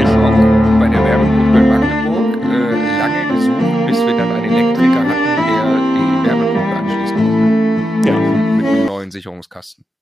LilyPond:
<<
  \new Staff \with { instrumentName = "Twelve-string acoustic guitar" } { \time 6/8 \key d \minor \tempo 4. = 68 <d a c' f'>8 <a c' f'>8 <d a c' f'>8 <d a c' f'>8 <d a c' f'>8 <a c' f'>8 | <d a d' f'>8 <a d' f'>8 <d a d' f'>8 <d a d' f'>8 <d a d' f'>8 <a d' f'>8 | <d f bes d' g'>8 <bes d' g'>8 <f bes d' g'>8 <d f bes d' g'>8 <f bes d' g'>8 <bes d' g'>8 | <e bes e' g'>8 <bes e' g'>8 <e bes e' g'>8 <e bes e' g'>8 <e bes e' g'>8 <bes e' g'>8 |
<a, e a cis' e'>8 <a cis' e'>8 <e a cis' e'>8 <a, e a cis' e'>8 <e a cis' e'>8 <a cis' e'>8 | }
  \new Staff \with { instrumentName = "Cello" } { \time 6/8 \key d \minor a,4. g8 a8 c'8 | d'8 bes8 c'8 d'4 c'8 | bes8 bes4 bes8 c'8 d'8 | e'8 c'4 bes8 g8 g8 |
a4. g8 a8 cis'8 | }
  \new Staff \with { instrumentName = "Grand piano" } { \clef bass \time 6/8 \key d \minor d,4. d,4 d,8 | r2. | r2. | r2. |
r2. | }
>>